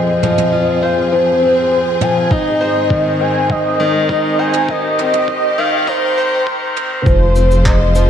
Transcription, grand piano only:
0.00 0.23 F3 medium
0.00 1.42 C4 medium
0.00 0.52 F4 medium
0.00 0.83 C5 medium
0.23 0.51 F3 medium
0.52 0.70 F4 medium
0.83 1.11 C5 medium
1.12 1.29 F3 medium
1.42 1.70 C4 medium
2.01 2.30 F3 medium
2.31 2.48 D#4 medium
2.61 2.89 C5 medium
2.91 3.08 D#3 medium
3.20 3.49 C4 medium
3.80 4.08 D#3 loud
4.09 4.26 D#4 medium
4.39 4.67 C5 medium
4.69 4.86 D#3 medium
4.98 5.27 C4 medium
5.58 5.86 D#3 loud
5.88 6.05 D#4 loud
6.18 6.46 C5 loud
6.47 6.64 D#3 medium
6.76 7.05 C4 medium
7.06 7.23 F3 medium
7.36 7.64 C4 medium
7.95 8.10 F3 medium

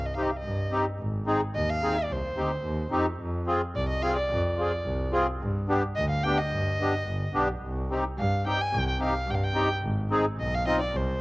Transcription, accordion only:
0.16 0.30 C4 medium
0.16 0.30 D#4 medium
0.16 0.31 G4 medium
0.71 0.85 C4 medium
0.71 0.85 D#4 medium
0.71 0.86 G4 medium
1.26 1.41 C4 medium
1.26 1.41 D#4 medium
1.26 1.41 G#4 medium
1.82 1.96 C4 medium
1.82 1.96 D#4 medium
1.82 1.97 G#4 medium
2.36 2.51 C4 medium
2.36 2.51 D#4 medium
2.36 2.51 G4 medium
2.91 3.06 C4 medium
2.91 3.06 D#4 medium
2.91 3.06 G4 medium
3.47 3.61 C4 medium
3.47 3.61 F4 medium
3.47 3.62 G#4 medium
4.02 4.17 C4 medium
4.02 4.17 F4 medium
4.02 4.17 G#4 medium
4.58 4.72 C4 medium
4.58 4.72 F4 medium
4.58 4.73 G#4 medium
5.12 5.26 C4 medium
5.12 5.27 F4 medium
5.12 5.27 G#4 medium
5.69 5.83 B3 medium
5.69 5.83 D4 medium
5.69 5.83 G4 medium
6.24 6.38 B3 medium
6.24 6.38 D4 medium
6.24 6.39 G4 medium
6.80 6.94 B3 medium
6.80 6.94 D4 medium
6.80 6.94 G4 medium
7.33 7.48 B3 medium
7.33 7.48 D4 medium
7.33 7.48 G4 medium
7.90 8.04 C4 medium
7.90 8.04 D#4 medium
7.90 8.04 G4 medium
8.45 8.59 C4 medium
8.45 8.59 D#4 medium
8.45 8.60 G4 medium
8.99 9.14 C4 medium
8.99 9.14 D#4 medium
8.99 9.14 G4 medium
9.54 9.69 C4 medium
9.54 9.69 D#4 medium
9.54 9.69 G4 medium
10.11 10.25 C4 medium
10.11 10.25 D#4 medium
10.11 10.25 G#4 loud
10.66 10.80 C4 medium
10.66 10.81 D#4 medium
10.66 10.81 F4 medium

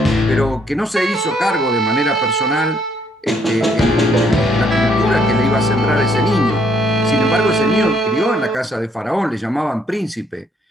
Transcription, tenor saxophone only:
0.96 1.16 C#5 loud
1.14 1.33 A4 medium
1.32 1.52 B4 medium
1.50 3.05 A4 loud
4.71 4.91 E4 medium
4.89 5.05 G4 medium
5.06 5.74 A4 medium
5.77 5.93 A4 medium
5.96 6.12 A4 medium
6.14 6.32 A4 medium
6.31 6.52 G4 medium
6.50 8.55 A3 loud

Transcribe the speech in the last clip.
pero que no se hizo cargo de manera personal este, en, en, la cultura que le iba a sembrar ese niño. Sin embargo, ese niño crió en la casa de Faraón, le llamaban príncipe.